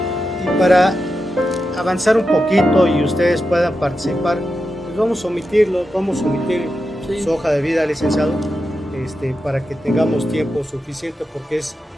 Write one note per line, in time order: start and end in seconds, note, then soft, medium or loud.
0.00 2.57 F2 soft
0.00 2.57 C3 soft
0.00 2.57 D#3 soft
0.00 2.58 G3 soft
0.00 0.47 A3 soft
0.00 0.48 D4 medium
0.00 2.29 D#4 medium
0.00 2.59 F4 medium
0.00 0.49 G4 medium
0.00 0.48 A4 medium
0.00 6.20 C#5 medium
0.00 0.47 D5 medium
0.00 2.27 D#5 medium
0.00 0.50 F5 loud
0.47 2.58 F3 soft
0.47 2.58 A3 soft
0.47 1.37 C4 soft
0.47 1.33 D4 medium
0.47 2.59 G4 soft
0.47 1.34 A4 medium
0.47 1.40 D5 medium
1.37 2.15 C4 medium
1.37 2.15 A4 medium
1.37 2.21 C5 medium
2.17 2.27 D5 medium
2.27 2.35 D#4 medium
2.27 2.34 D#5 medium
2.58 6.18 F2 medium
2.58 4.02 C3 soft
2.58 6.18 D#3 medium
2.58 4.05 G3 medium
2.58 6.18 A3 medium
2.58 6.19 D4 medium
2.58 3.43 F4 medium
2.58 3.43 A4 medium
2.58 3.43 C5 medium
2.58 3.42 F5 medium
4.04 6.11 C3 soft
4.04 6.17 D3 soft
4.04 6.17 F3 soft
4.04 6.14 G3 soft
4.04 6.18 C4 medium
6.12 8.00 C3 medium
6.12 8.02 G3 soft
6.19 8.03 A#3 soft
6.23 8.05 D#4 medium
8.00 9.87 F2 medium
8.00 9.88 D#3 soft
8.00 9.89 G3 soft
8.04 9.89 A3 soft
8.04 9.88 D4 medium
9.87 10.57 A#2 soft
9.87 10.57 F3 soft
9.87 10.57 G#3 soft
9.87 10.57 A#3 soft
9.87 10.57 C4 soft
9.87 10.57 D4 soft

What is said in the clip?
Y para avanzar un poquito y ustedes puedan participar, pues vamos a omitirlo, vamos a omitir su hoja de vida, licenciado este, para que tengamos tiempo suficiente porque es